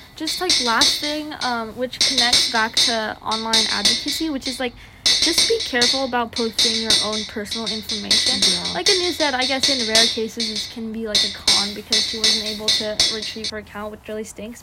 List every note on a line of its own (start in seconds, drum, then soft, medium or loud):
0.27 tambourine soft
0.50 tambourine medium
0.65 tambourine soft
0.81 tambourine medium
1.03 tambourine soft
1.41 tambourine soft
2.01 tambourine medium
2.18 tambourine medium
2.33 tambourine medium
2.55 tambourine soft
2.77 tambourine medium
3.31 tambourine soft
3.53 tambourine medium
3.69 tambourine soft
3.85 tambourine medium
4.08 tambourine soft
4.46 tambourine soft
5.06 tambourine medium
5.22 tambourine medium
5.38 tambourine medium
5.60 tambourine soft
5.81 tambourine medium
6.36 tambourine soft
6.58 tambourine medium
6.74 tambourine soft
6.90 tambourine medium
7.13 tambourine soft
7.51 tambourine soft
7.66 tambourine soft
7.89 tambourine soft
8.11 tambourine medium
8.26 tambourine medium
8.42 tambourine medium
8.65 tambourine soft
8.86 tambourine medium
9.03 tambourine soft
9.20 tambourine soft
9.42 tambourine soft
9.63 tambourine medium
9.79 tambourine soft
9.95 tambourine medium
10.40 tambourine soft
10.56 tambourine soft
11.15 tambourine medium
11.47 tambourine medium
11.92 tambourine medium
12.08 tambourine soft
12.24 tambourine medium
12.46 tambourine soft
12.68 tambourine medium
13.00 tambourine medium
13.22 tambourine soft
13.44 tambourine soft